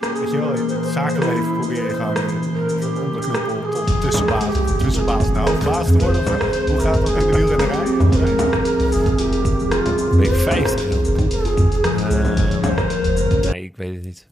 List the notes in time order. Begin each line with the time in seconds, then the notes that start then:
Already playing: A#2 E3 G#3 A#3 C#4 G4 A#4 G5 C6
0.02 E5, cross-stick, cabasa
0.16 G#4, cabasa
0.30 cabasa
0.42 A#4 C5
0.57 cabasa
0.69 C5, cabasa
0.76 A#4
0.83 C5, cabasa
1.09 cabasa
1.22 E4, cross-stick, cabasa
1.36 cabasa
1.63 cabasa
1.75 C5, cabasa
1.89 cabasa
2.16 cross-stick, cabasa
2.29 cabasa
2.43 cabasa
2.55 A#4
2.69 cabasa
2.81 G4, cabasa
2.96 cabasa
3.22 cabasa
3.34 cross-stick, cabasa
3.49 cabasa
3.61 A#4
3.65 G#4
3.75 cabasa
3.87 F1 F3, kick, open hi-hat, cabasa
3.97 G#3
4.02 open hi-hat, cabasa
4.14 low conga, cabasa
4.20 C4
4.28 kick, cross-stick, cabasa
4.41 G#3 G#4, open hi-hat, cabasa
4.45 G4
4.55 C2, open hi-hat, cabasa
4.67 F1, cabasa
4.81 C4, kick, open hi-hat, cabasa
4.93 F1 F4 A#4, open hi-hat, cabasa
4.99 G#4
5.08 open hi-hat, cabasa
5.20 kick, cabasa
5.34 F3, cabasa
5.46 G#4, cross-stick, open hi-hat, cabasa
5.61 open hi-hat, low conga, cabasa
5.74 cabasa
5.87 F2 C4, cabasa
6.00 F1 C5, kick, open hi-hat, cabasa
6.14 open hi-hat, cabasa
6.27 low conga, cabasa
6.41 G#4, kick, cross-stick, cabasa
6.53 open hi-hat, cabasa
6.67 C2, open hi-hat, cabasa
6.79 F1 G#4 A#4, cabasa
6.94 kick, open hi-hat, cabasa
7.06 F1 G#4, open hi-hat, cabasa
7.20 F4, open hi-hat, cabasa
7.33 kick, cabasa
7.47 open hi-hat, cabasa
7.59 G#3 G#4, cross-stick, open hi-hat, cabasa
7.64 G4
7.74 open hi-hat, cabasa
7.86 C4, cabasa
8.00 F2 C4, low conga, cabasa
8.12 F1 F3 C5, kick, open hi-hat, cabasa
8.16 A#4
8.27 open hi-hat, cabasa
8.39 low conga, cabasa
8.53 kick, cross-stick, cabasa
8.65 G#4, open hi-hat, cabasa
8.80 C2, open hi-hat, cabasa
8.92 F1 G#4, cabasa
9.06 C4, kick, open hi-hat, cabasa
9.18 F1 F4 G4, open hi-hat, cabasa
9.33 open hi-hat, cabasa
9.45 kick, cabasa
9.59 F3, cabasa
9.71 F4 G#4, cross-stick, open hi-hat, cabasa
9.86 open hi-hat, low conga, cabasa
9.98 cabasa
10.12 F2 C4, cabasa
10.25 F1 C5, kick, open hi-hat, cabasa
10.39 open hi-hat, cabasa
10.51 low conga, cabasa
10.65 G#4, kick, cross-stick, cabasa
10.78 open hi-hat, cabasa
10.92 C2, open hi-hat, cabasa
11.04 F1 G#4 A#4, cabasa
11.19 kick, open hi-hat, cabasa
11.31 F1 G#4, open hi-hat, cabasa
11.45 F4, open hi-hat, cabasa
11.57 F2, kick, cabasa
11.71 F1, open hi-hat, cabasa
11.84 F3, cross-stick, open hi-hat, cabasa
11.98 open hi-hat, cabasa
12.10 C2 G#3 C#5, cabasa
12.25 F3, low conga, cabasa
12.37 G1 F3 A#3 A#4, kick, open hi-hat, cabasa
12.51 open hi-hat, cabasa
12.61 A#4 C#5, low conga, cabasa
12.68 C5
12.76 A#3, kick, cross-stick, cabasa
12.90 A#4, open hi-hat, cabasa
13.04 F1, open hi-hat, udu, cabasa
13.17 G1 C5, cabasa
13.21 A#4
13.31 C#4, kick, open hi-hat, cabasa
13.39 G4, open hi-hat
13.43 G1 F4 C#5, cabasa